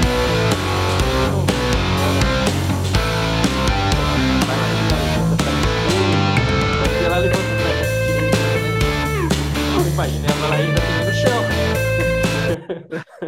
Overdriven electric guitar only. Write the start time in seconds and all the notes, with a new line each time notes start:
0.02 B2 F#3 B3
0.27 A2 E3 A3
0.51 F#2 C#3 F#3
1.01 C3 G3 C4
1.25 F#2 C#3
1.48 B2 F#3 B3
1.73 F#2 C#3 F#3
2.21 C3 G3 C4
2.46 F#2 C#3
2.69 F#2 C#3
2.94 A2 E3 A3
3.43 C3 G3 C4
3.68 G3 D4 G4
3.92 D3 A3 D4
4.17 C3 G3 C4
4.42 A2 E3 A3
4.90 D#3 A#3 D#4
5.14 A2 E3
5.39 D3 A3 D4
5.63 A2 E3 A3
5.87 G3 D4 G4
6.36 C3 G3 C4
6.61 G2 D3 G3
6.85 A2 E3 A3
7.59 A2 E3 A3
8.33 A2 E3 A3
8.81 D3 A3 D4
9.55 D3 A3 D4
10.27 D3 A3 D4
10.78 A2 E3 A3
11.51 A2 E3 A3
12.24 A2 E3 A3